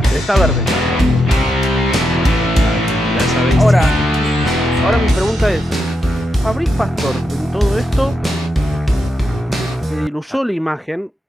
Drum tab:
CC |x---------------|----------------|x---------------|----------------|
RD |--x-x-x-x-x-x-x-|x-x-x-x-x-x-----|----------------|----------------|
HH |----------------|----------------|--o-o-o-o-o-o-o-|o-o-o-o-o-o-o-o-|
SD |----o-------o---|----o-------o---|----o-------o---|-o--o-------o---|
T2 |----------------|--------------o-|----------------|----------------|
FT |----------------|---------------o|----------------|----------------|
BD |o-o---o-o-----o-|o-----o-o-------|o-o---o-o-o-----|o-o---o-o-o-----|